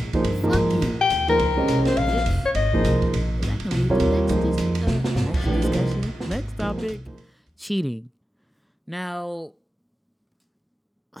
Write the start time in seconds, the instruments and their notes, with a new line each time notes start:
Already playing: upright bass A#2
0.13 grand piano F3 A#3 D#4 G#4 C5, kick, ride
0.24 upright bass G2, ride
0.43 grand piano F3 A#3 D#4 G#4 A#4
0.53 upright bass G#2, hi-hat pedal, ride
0.70 ride
0.82 upright bass A#2, ride
1.01 soprano saxophone G5
1.10 upright bass D#2, hi-hat pedal, ride
1.28 grand piano F3 A#3 D#4 G#4 C5, soprano saxophone A#4, ride
1.39 upright bass C#2, ride
1.57 grand piano G#3 C#4 G4 C5 D#5
1.68 upright bass C2, hi-hat pedal, ride
1.85 soprano saxophone C5, snare, ride
1.96 upright bass A#1, soprano saxophone F5, ride
2.07 snare
2.17 snare
2.26 upright bass F1, hi-hat pedal, ride
2.44 soprano saxophone C#5, muted upright bass stroke
2.55 upright bass G#1, soprano saxophone D#5, ride
2.73 grand piano F3 A#3 D#4 G#4 C5, kick
2.84 upright bass C2, hi-hat pedal, ride
3.02 kick, ride
3.14 upright bass A#1, ride
3.42 upright bass G#1, hi-hat pedal, ride
3.60 muted upright bass stroke, ride
3.71 upright bass C2, snare, ride
3.89 grand piano C3 G3 F4 A#4 C#5, kick
4.00 upright bass D#2, hi-hat pedal, ride
4.29 upright bass C#2, grand piano F3 A#3 D#4 G#4 C5, ride
4.58 upright bass F2, hi-hat pedal, ride
4.75 ride
4.87 upright bass C3, snare
5.04 snare
5.15 upright bass G#2, snare, hi-hat pedal
5.25 upright bass F2
5.34 upright bass C#2, kick, crash
5.44 upright bass A#1, grand piano E3 A3 D4 G4 B4
5.62 grand piano F3 A#3 D#4 G#4 C5, ride
5.73 upright bass C2, hi-hat pedal, ride
5.91 ride
6.02 upright bass D#2, ride
6.20 snare
6.31 upright bass G#1, hi-hat pedal, ride
6.60 upright bass A#1, grand piano F3 A#3 D#4 G#4 C5, ride
6.78 muted upright bass stroke, snare
6.88 upright bass C2, hi-hat pedal, ride
7.06 grand piano F3 A#3 D#4 G#4 C5, kick
7.18 upright bass C#2, ride
7.46 upright bass D#2, hi-hat pedal, ride
7.64 ride